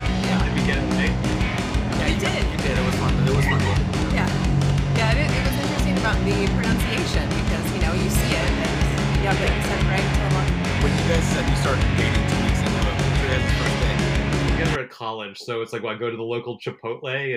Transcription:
<<
  \new Staff \with { instrumentName = "Distorted electric guitar" } { \clef bass \time 4/4 \key fis \major \tempo 4 = 179 <b, fis>8 <b, fis>8 <b, fis>8 <b, fis>8 <b, fis>8 <b, fis>8 <b, fis>8 <b, fis>8 | <e gis b>8 <e gis>8 <e gis>8 <e gis>8 <e gis>8 <e gis>8 <e gis>8 <e gis>8 | <fis, cis fis>8 <fis, cis>8 <fis, cis>8 <fis, cis>8 <fis, cis>8 <fis, cis>8 <fis, cis>8 <fis, cis>8 | <fis, cis>8 <fis, cis>8 <fis, cis>8 <fis, cis>8 <fis, cis>8 <fis, cis>8 <fis, cis>8 <b, fis b>8 |
<b, fis>8 <b, fis>8 <b, fis>8 <b, fis>8 <b, fis>8 <b, fis>8 <b, fis>8 <b, fis>8 | <e gis b>8 <e gis>8 <e gis>8 <e gis>8 <e gis>8 <e gis>8 <e gis>8 <e gis>8 | <cis eis gis cis'>2.~ <cis eis gis cis'>8 <cis eis gis cis'>8 | <cis eis gis cis'>2.~ <cis eis gis cis'>8 <fis, cis fis ais cis'>8~ |
<fis, cis fis ais cis'>2. <fis, cis fis ais cis'>8 <fis, cis fis ais cis'>8~ | <fis, cis fis ais cis'>2. <fis, cis fis ais cis'>8 r8 | <cis eis gis cis'>2.~ <cis eis gis cis'>8 <cis eis gis cis'>8 | }
  \new Staff \with { instrumentName = "Picked electric bass" } { \clef bass \time 4/4 \key fis \major b,,8 b,,8 b,,4 b,,4 b,,8 gis,8 | e,,8 e,,8 e,,4 e,,4 e,,8 eis,,8 | fis,,8 fis,,8 fis,,4 fis,,4 fis,,8 dis,8 | fis,,8 fis,,8 fis,,4 fis,,4 fis,,8 b,,8 |
b,,8 b,,8 b,,4 b,,4 b,,8 dis,8 | e,,8 e,,8 e,,4 e,,4 e,,8 cis,8 | cis,8 cis,8 cis,8 cis,8 cis,8 cis,8 cis,4 | cis,8 cis,8 cis,8 cis,8 cis,8 cis,8 eis,8 fis,,8 |
fis,,8 fis,,8 fis,,8 fis,,8 fis,,8 fis,,8 fis,,4 | fis,,8 fis,,8 fis,,8 fis,,8 fis,,8 fis,,8 fis,,4 | cis,8 cis,8 cis,8 cis,8 cis,8 cis,8 cis,4 | }
  \new DrumStaff \with { instrumentName = "Drums" } \drummode { \time 4/4 <cymc bd>8 sn8 <bd cymr>8 sn16 bd16 <bd cymr>8 sn8 <bd cymr>8 sn16 bd16 | <bd cymr>8 sn8 <bd cymr>8 sn16 bd16 <bd cymr>8 sn8 <bd cymr>8 sn16 bd16 | <cymc bd>8 sn8 <bd cymr>8 sn16 bd16 <bd cymr>8 sn8 <bd cymr>8 sn16 bd16 | <bd cymr>8 sn8 <bd cymr>8 sn16 bd16 <bd cymr>8 sn8 <bd cymr>8 sn16 bd16 |
<cymc bd>8 sn8 <bd cymr>8 sn16 bd16 <bd cymr>8 sn8 <bd cymr>8 sn16 bd16 | <bd cymr>8 sn8 <bd cymr>8 sn16 bd16 <bd sn>8 sn8 <bd sn>8 sn8 | <cymc bd>8 sn8 <bd cymr>8 sn8 <bd cymr>8 sn8 <bd cymr>8 sn8 | <bd cymr>8 sn8 <bd cymr>8 sn8 <bd cymr>8 sn8 <bd cymr>8 sn8 |
<cymc bd>8 sn8 <bd cymr>8 sn8 <bd cymr>8 sn8 <bd cymr>8 sn8 | <bd cymr>8 sn8 <bd cymr>8 sn8 <bd cymr>8 sn8 <bd sn>8 tomfh8 | <cymc bd>8 sn8 <bd cymr>8 sn8 <bd cymr>8 sn8 <bd cymr>8 sn8 | }
>>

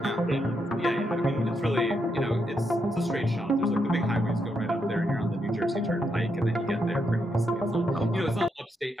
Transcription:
\new Staff \with { instrumentName = "Synth arpeggio sound" } { \clef bass \time 4/4 \key bes \minor \tempo 4 = 113 aes16 f16 des16 bes,16 r16 bes,16 f'16 aes16 f16 des16 bes,16 r16 bes,16 f'16 aes16 f16 | des16 bes,16 r16 bes,16 f'16 aes16 f16 des16 bes,16 r16 des'16 aes16 aes16 f16 bes,16 bes,16 | bes,16 r16 bes,16 f'16 aes16 f16 des16 bes,16 r16 bes,16 f'16 aes16 f16 des16 bes,16 r16 | bes,16 f'16 aes16 f16 des16 bes,16 r16 bes,16 f'16 aes16 f16 des16 bes,16 r16 bes,16 f'16 | }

